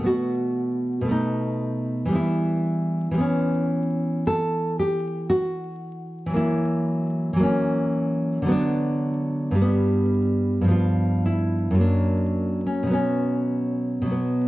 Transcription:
Already playing: B2
0.00 A3 B3
0.06 F#4
1.01 B2 A3
1.08 B3 D#4
2.05 E3 G3
2.11 B3 E4
3.11 E3 G3
3.17 B3 C#4
4.27 A4
4.79 G4
5.30 F#4
6.26 E3 F#3
6.33 A#3 E4
7.33 E3 F#3
7.40 A#3 C#4
8.42 D3 F#3
8.48 B3 D4
9.51 G2 G3
9.61 B3
10.61 G2 F3
10.68 B3 F4
11.26 E4
11.71 F#2 F#3
11.78 A#3 D4
12.66 C#4
12.83 B2 F#3
12.90 B3 C#4
14.02 B2 F#3
14.11 B3

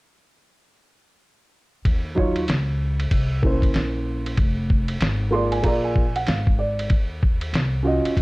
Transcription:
1.85 D#2, kick, ride
2.15 F#3 D#4 F4 C#5, kick
2.36 ride
2.48 C#2, snare, hi-hat pedal, ride
3.00 ride
3.11 C2, kick, ride
3.42 A#3 C#4 E4 C5, kick
3.62 kick, ride
3.74 A#1, snare, hi-hat pedal, ride
4.26 ride
4.37 F1, kick, ride
4.70 kick
4.88 ride
5.01 G#1, snare, hi-hat pedal, ride
5.31 A#3 F4 G#4 D5 C6
5.52 G#5, ride
5.62 A#1 A#3 F4 G#4 A#5, kick, ride
5.67 D5
5.84 G#5
5.96 kick
6.16 F#5, ride
6.27 G#1 F5, snare, hi-hat pedal, ride
6.47 kick
6.59 D5
6.79 ride
6.90 D#2, kick, ride
7.23 kick
7.41 ride
7.53 C2, snare, hi-hat pedal, ride
7.83 C#4 F4 F#4
7.87 D#5
8.05 muted upright bass stroke, ride
8.17 A#1, kick, ride

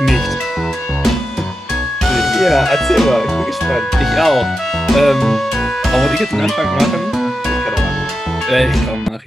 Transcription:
Already playing: C#5
0.07 F#1 B4 C#5, kick, ride
0.40 E5, ride
0.57 E2
0.73 C#5, ride
0.89 C#2
1.05 B4, kick, snare, ride
1.37 F#2, ride
1.69 B1 C#5, ride
2.01 E1 D5 F#5, kick, crash
2.33 E5, ride
2.49 C#2
2.65 C#5 E5, ride
2.80 B1
2.97 B4 C#5, snare, ride
3.28 E2, ride
3.61 E2 B4 C#5, ride
3.92 A1 C#5 F#5, kick, ride
4.25 E5, ride
4.41 F#2
4.57 C#5 E5, ride
4.73 E2
4.88 B4 C#5, kick, snare, ride
5.20 A2, ride
5.51 A#1 B4 C#5, ride
5.84 B1 C#5 E5, kick, crash
6.16 E5, ride
6.33 G#2
6.48 D5 C#6, ride
6.64 F#2
6.80 B4 C#5, snare, ride
7.13 B2 B4, ride
7.44 B1 C#5, ride
7.76 F#1 A4 C#5, kick, ride
8.09 E5, ride
8.26 E2
8.41 C#5, ride
8.58 C#2
8.74 B4, kick, snare

